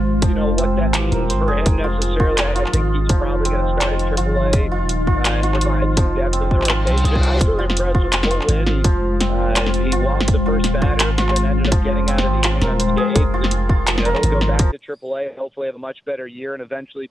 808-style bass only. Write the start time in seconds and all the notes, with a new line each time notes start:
Already playing: G#1
0.22 F1
0.76 G#1
1.12 D#1
1.30 G#1
1.48 F1
1.66 F1
2.73 G#1
3.10 F1
4.17 G1
4.53 F1
4.82 D#1
5.07 G#1
5.97 F1
6.51 G#1
6.87 C2
7.04 C2
7.41 F1
8.48 G#1
8.84 F1
9.92 G1
10.28 F1
10.56 D#1
10.82 G#1
11.72 F1
12.26 G#1
12.61 D#1
13.15 F1
14.23 G#1
14.59 F1